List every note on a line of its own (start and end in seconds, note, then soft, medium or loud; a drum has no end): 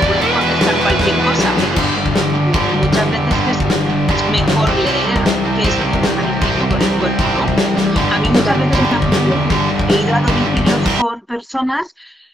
0.00 0.18 E1 medium
0.00 0.20 E2 loud
0.00 0.20 B2 loud
0.00 0.21 E3 loud
0.00 0.21 D5 loud
0.00 kick loud
0.00 crash medium
0.21 0.38 E1 loud
0.21 0.39 E2 loud
0.21 0.40 B2 loud
0.21 0.40 E3 loud
0.21 1.34 B4 medium
0.21 crash medium
0.41 0.57 E1 medium
0.41 0.58 E2 medium
0.41 0.59 B2 medium
0.41 0.59 E3 medium
0.41 crash medium
0.59 0.92 E1 medium
0.59 0.78 E2 medium
0.59 0.79 B2 medium
0.59 0.79 E3 medium
0.59 snare loud
0.59 crash medium
0.80 0.97 E2 medium
0.80 0.97 B2 medium
0.80 0.98 E3 loud
0.80 crash medium
0.90 kick medium
0.98 1.15 E1 loud
0.98 1.16 E2 medium
0.98 1.17 B2 loud
0.98 1.17 E3 loud
0.98 kick loud
0.98 snare medium
1.18 1.34 E1 medium
1.18 1.36 E2 medium
1.18 1.37 B2 medium
1.18 1.37 E3 loud
1.37 1.54 B1 medium
1.37 1.55 E2 medium
1.37 1.56 B2 medium
1.37 1.56 E3 medium
1.37 snare medium
1.56 1.73 F#1 loud
1.56 1.75 E2 medium
1.56 1.75 B2 medium
1.56 1.75 E3 loud
1.56 snare medium
1.76 1.92 G1 loud
1.76 1.95 G2 medium
1.76 1.95 D3 loud
1.76 1.95 G3 medium
1.76 kick loud
1.76 crash loud
1.76 crash medium
1.96 2.12 G1 medium
1.96 2.14 G2 medium
1.96 2.14 D3 medium
2.06 kick medium
2.15 2.47 G1 medium
2.15 2.32 G2 medium
2.15 2.33 D3 medium
2.15 snare medium
2.15 crash medium
2.34 2.52 G2 medium
2.34 2.52 D3 medium
2.54 2.70 G1 medium
2.54 2.72 G2 medium
2.54 2.73 D3 medium
2.54 2.73 G3 loud
2.54 kick loud
2.54 crash medium
2.73 2.89 G1 medium
2.73 2.91 G2 medium
2.73 2.91 D3 medium
2.83 kick medium
2.92 3.08 G1 medium
2.92 3.10 G2 medium
2.92 3.10 D3 medium
2.92 snare loud
2.92 crash medium
3.12 3.28 E1 loud
3.12 3.30 G2 medium
3.12 3.30 D3 medium
3.30 3.47 G1 loud
3.30 3.50 G2 loud
3.30 3.50 D3 medium
3.30 3.50 G3 loud
3.30 kick loud
3.30 crash medium
3.50 3.66 G1 medium
3.50 3.68 G2 medium
3.50 3.69 D3 medium
3.60 kick loud
3.70 4.02 G1 medium
3.70 3.88 G2 medium
3.70 3.88 D3 medium
3.70 snare loud
3.70 crash medium
3.90 4.07 G2 medium
3.90 4.07 D3 medium
4.08 4.25 G1 medium
4.08 4.27 G2 medium
4.08 4.27 D3 medium
4.08 4.28 G3 medium
4.08 kick loud
4.08 crash medium
4.28 4.44 G1 medium
4.28 4.46 G2 medium
4.28 4.46 D3 medium
4.38 kick medium
4.47 4.63 G1 medium
4.47 4.65 G2 medium
4.47 4.66 D3 medium
4.47 snare loud
4.47 crash medium
4.67 4.83 C2 medium
4.67 4.86 C3 loud
4.67 4.86 G3 medium
4.67 4.86 C4 loud
4.67 kick loud
4.86 5.02 C2 loud
4.86 5.05 C3 loud
4.86 5.05 G3 medium
4.86 5.05 C4 loud
4.86 crash medium
5.05 5.21 C2 medium
5.05 5.23 C3 medium
5.05 5.23 G3 medium
5.16 kick medium
5.24 5.56 C2 medium
5.24 5.43 C3 medium
5.24 5.43 G3 medium
5.24 snare loud
5.24 crash medium
5.45 5.62 C3 medium
5.45 5.62 G3 loud
5.45 6.21 C4 medium
5.64 5.80 C2 medium
5.64 5.82 C3 medium
5.64 5.82 G3 medium
5.64 5.82 C4 medium
5.64 kick loud
5.64 crash medium
5.83 5.99 C2 medium
5.83 6.01 C3 medium
5.83 6.01 G3 medium
5.93 kick medium
6.02 6.18 C2 loud
6.02 6.20 C3 medium
6.02 6.20 G3 medium
6.02 snare loud
6.02 crash medium
6.21 6.37 A1 medium
6.21 6.40 C3 medium
6.21 6.40 G3 medium
6.21 6.99 C4 medium
6.41 6.57 C2 loud
6.41 6.60 C3 loud
6.41 6.60 G3 loud
6.41 6.60 C4 loud
6.41 kick loud
6.41 crash medium
6.60 6.76 C2 medium
6.60 6.78 C3 medium
6.60 6.78 G3 medium
6.71 kick medium
6.80 7.12 C2 medium
6.80 6.98 C3 medium
6.80 6.98 G3 medium
6.80 snare loud
6.80 crash medium
7.00 7.17 C3 medium
7.00 7.17 G3 medium
7.00 7.76 C4 medium
7.19 7.35 C2 medium
7.19 7.37 C3 medium
7.19 7.37 G3 loud
7.19 7.37 C4 medium
7.19 kick loud
7.19 crash medium
7.38 7.54 C2 medium
7.38 7.56 C3 medium
7.38 7.56 G3 medium
7.48 kick medium
7.56 7.73 C2 medium
7.56 7.75 C3 medium
7.56 7.75 G3 medium
7.56 snare loud
7.56 crash medium
7.76 7.97 A1 medium
7.76 7.94 C3 medium
7.76 7.94 G3 medium
7.76 snare medium
7.96 8.12 G1 loud
7.96 8.14 G2 medium
7.96 8.14 D3 loud
7.96 8.15 G3 loud
7.96 kick loud
7.96 crash medium
8.15 8.31 G1 medium
8.15 8.32 G2 medium
8.15 8.33 D3 medium
8.25 kick medium
8.34 8.66 G1 medium
8.34 8.52 G2 medium
8.34 8.52 D3 medium
8.34 snare loud
8.34 crash medium
8.54 8.71 G2 medium
8.54 8.71 D3 medium
8.73 8.89 G1 loud
8.73 8.92 G2 medium
8.73 8.92 D3 medium
8.73 8.92 G3 loud
8.73 kick loud
8.73 crash medium
8.92 9.08 G1 medium
8.92 9.10 G2 medium
8.92 9.10 D3 medium
9.02 kick medium
9.11 9.27 G1 loud
9.11 9.29 G2 medium
9.11 9.30 D3 medium
9.11 snare loud
9.11 crash medium
9.30 9.47 E1 loud
9.30 9.48 G2 medium
9.30 9.49 D3 medium
9.50 9.66 G1 loud
9.50 9.68 G2 loud
9.50 9.68 D3 loud
9.50 9.69 G3 loud
9.50 kick loud
9.50 crash medium
9.69 9.86 G1 medium
9.69 9.87 G2 medium
9.69 9.87 D3 medium
9.79 kick medium
9.88 10.21 G1 medium
9.88 10.06 G2 medium
9.88 10.06 D3 medium
9.88 snare loud
9.88 crash medium
10.07 10.25 G2 medium
10.07 10.25 D3 medium
10.26 10.44 G1 medium
10.26 10.45 G2 medium
10.26 10.45 D3 medium
10.26 10.46 G3 medium
10.26 kick loud
10.26 crash medium
10.46 10.62 G1 medium
10.46 10.64 G2 medium
10.46 10.64 D3 medium
10.57 kick medium
10.65 10.82 G1 loud
10.65 10.84 G2 medium
10.65 10.84 D3 medium
10.65 snare loud
10.65 crash medium
10.85 11.02 C2 medium
10.85 11.02 C3 loud
10.85 11.02 G3 loud
10.85 11.02 C4 loud
10.85 kick loud
10.85 crash loud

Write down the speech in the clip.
puede contestar cualquier cosa, pero muchas veces es mejor leer qué es lo que te está diciendo con el cuerpo, ¿no? A mí muchas veces me ha pasado que he ido a domicilios con personas,